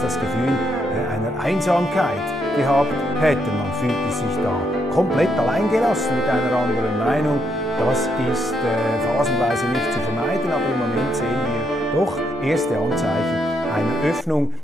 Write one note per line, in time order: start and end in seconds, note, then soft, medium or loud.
0.00 0.91 F1 medium
0.00 0.91 F2 medium
0.00 0.46 A3 medium
0.00 0.24 B3 loud
0.00 0.46 C4 medium
0.00 0.47 F4 medium
0.00 0.96 G#4 medium
0.00 0.04 A4 medium
0.00 0.40 A4 medium
0.23 0.47 C4 medium
0.46 0.56 A3 medium
0.46 0.56 C4 medium
0.46 0.92 C4 medium
0.46 0.56 F4 medium
0.46 0.56 B4 medium
0.58 0.78 A3 medium
0.58 0.78 C4 medium
0.58 0.78 F4 medium
0.58 0.78 A4 medium
0.82 0.93 A3 medium
0.82 0.95 C4 medium
0.82 0.94 F4 medium
0.82 0.95 C5 medium
0.95 2.86 D2 medium
0.95 2.86 D3 medium
0.95 1.74 A3 medium
0.95 1.74 D4 medium
0.95 1.74 F4 medium
0.95 1.74 A4 medium
1.44 2.19 D4 loud
1.92 2.32 A3 medium
1.92 2.32 D4 medium
1.92 2.32 F4 medium
1.92 2.32 G4 medium
2.17 2.43 F4 loud
2.41 2.51 A3 medium
2.41 2.51 D4 medium
2.41 2.68 E4 loud
2.41 2.51 F4 medium
2.41 2.52 A4 medium
2.53 2.73 A3 medium
2.53 2.73 D4 medium
2.53 2.73 F4 medium
2.53 2.73 A4 medium
2.66 2.92 D4 loud
2.78 2.90 A3 medium
2.78 2.89 D4 medium
2.78 2.89 F4 medium
2.78 2.90 A4 medium
2.90 4.81 G1 medium
2.90 4.81 G2 medium
2.90 3.69 B3 medium
2.90 3.14 C4 medium
2.90 3.69 D4 medium
2.90 3.69 F4 medium
2.90 3.70 G4 medium
3.15 3.41 B3 medium
3.40 3.63 D4 medium
3.64 3.86 D4 medium
3.87 4.27 B3 medium
3.87 4.27 D4 medium
3.87 4.14 D4 loud
3.87 4.27 F4 medium
3.87 4.27 G4 medium
4.13 4.86 B3 medium
4.36 4.46 B3 medium
4.36 4.46 D4 medium
4.36 4.46 F4 medium
4.36 4.46 A4 medium
4.48 4.68 B3 medium
4.48 4.68 D4 medium
4.48 4.68 F4 medium
4.48 4.69 G4 medium
4.72 5.02 B3 medium
4.72 5.03 D4 medium
4.72 5.03 F4 medium
4.72 5.03 G4 medium
5.09 7.01 A1 medium
5.09 7.01 A2 medium
5.09 5.68 A3 medium
5.09 5.69 C4 medium
5.09 5.69 E4 medium
5.09 5.61 E4 loud
5.09 5.69 G4 medium
5.09 5.69 A4 medium
5.59 5.85 D4 medium
5.82 5.92 A3 medium
5.82 5.92 C4 medium
5.82 6.83 C4 loud
5.82 5.93 E4 medium
5.82 5.93 G4 medium
5.82 5.93 A4 medium
5.94 6.24 A3 medium
5.94 6.24 C4 medium
5.94 6.25 E4 medium
5.94 6.25 G4 medium
5.94 6.25 B4 medium
6.31 6.61 A3 medium
6.31 6.61 C4 medium
6.31 6.61 E4 medium
6.31 6.61 G4 medium
6.31 6.61 A4 medium
6.67 6.97 A3 medium
6.67 6.98 C4 medium
6.67 6.98 E4 medium
6.67 6.98 G4 medium
6.67 6.98 A4 medium
6.81 7.05 B3 medium
7.04 8.96 A1 medium
7.04 8.96 A2 medium
7.04 7.64 A3 medium
7.04 8.29 A3 medium
7.04 7.64 C4 medium
7.04 7.64 E4 medium
7.04 7.64 G4 medium
7.04 7.64 A4 medium
7.77 7.87 A3 medium
7.77 7.87 C4 medium
7.77 7.88 E4 medium
7.77 7.88 G4 medium
7.77 7.88 B4 loud
7.89 8.19 A3 medium
7.89 8.20 C4 medium
7.89 8.20 E4 medium
7.89 8.20 G4 medium
7.89 8.20 C5 loud
8.26 8.56 A3 medium
8.26 8.52 B3 medium
8.26 8.56 C4 medium
8.26 8.56 E4 medium
8.26 8.57 G4 medium
8.26 8.57 A4 medium
8.52 8.74 C4 medium
8.63 8.93 A3 medium
8.63 8.93 C4 medium
8.63 8.93 E4 medium
8.63 8.93 G4 medium
8.63 8.93 A4 medium
8.77 9.22 D4 loud
8.99 10.91 D2 medium
8.99 10.91 D3 medium
8.99 9.59 A3 medium
8.99 9.59 D4 medium
8.99 9.59 F4 medium
8.99 9.59 A4 medium
8.99 9.59 D5 medium
9.25 9.48 F4 loud
9.50 9.72 G4 loud
9.73 9.83 A3 medium
9.73 9.83 D4 medium
9.73 9.83 F4 medium
9.73 10.00 F4 loud
9.73 9.83 A4 medium
9.73 9.83 E5 medium
9.84 10.14 A3 medium
9.84 10.15 D4 medium
9.84 10.15 F4 medium
9.84 10.15 A4 medium
9.84 10.15 D5 medium
9.99 10.49 D4 loud
10.21 10.51 A3 medium
10.21 10.51 D4 medium
10.21 10.51 F4 medium
10.21 10.52 A4 medium
10.21 10.52 D5 medium
10.47 10.74 C4 loud
10.58 10.88 A3 medium
10.58 10.88 D4 medium
10.58 10.88 F4 medium
10.58 10.88 A4 medium
10.58 10.88 D5 medium
10.72 10.96 B3 medium
10.95 12.86 D2 medium
10.95 12.86 D3 medium
10.95 11.54 A3 medium
10.95 11.22 A3 medium
10.95 11.54 D4 medium
10.95 11.54 F4 medium
10.95 11.54 A4 medium
10.95 11.55 C5 medium
11.21 11.47 C4 loud
11.45 11.93 D4 medium
11.68 11.78 A3 medium
11.68 11.78 D4 medium
11.68 11.78 F4 medium
11.68 11.78 A4 medium
11.68 11.78 D5 medium
11.80 12.10 A3 medium
11.80 12.10 D4 medium
11.80 12.10 F4 medium
11.80 12.10 A4 medium
11.80 12.10 D5 medium
12.16 12.46 A3 medium
12.16 12.46 D4 medium
12.16 12.47 F4 medium
12.16 12.47 A4 medium
12.16 12.47 D5 medium
12.53 12.83 A3 medium
12.53 12.83 D4 medium
12.53 12.83 F4 medium
12.53 12.83 A4 medium
12.53 12.83 D5 loud
12.90 14.21 E2 medium
12.90 14.21 E3 medium
12.90 13.49 B3 medium
12.90 13.49 D4 medium
12.90 13.49 E4 medium
12.90 13.66 E4 loud
12.90 13.50 G4 medium
12.90 13.50 B4 medium
13.62 13.73 B3 medium
13.62 13.73 D4 medium
13.62 14.21 D4 loud
13.62 13.73 E4 medium
13.62 13.73 G4 medium
13.62 13.73 B4 medium
13.75 14.05 B3 medium
13.75 14.05 D4 medium
13.75 14.05 E4 medium
13.75 14.05 G4 medium
13.75 14.05 B4 medium
14.11 14.21 B3 medium
14.11 14.21 D4 medium
14.11 14.21 E4 medium
14.11 14.21 G4 medium
14.11 14.21 D5 medium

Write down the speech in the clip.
das Gefühl äh, einer Einsamkeit gehabt hätten. Man fühlte sich da komplett alleingelassen mit einer anderen Meinung das ist äh, phasenweise nicht zu vermeiden, aber im Moment sehen wir doch erste Anzeichen einer Öffnung.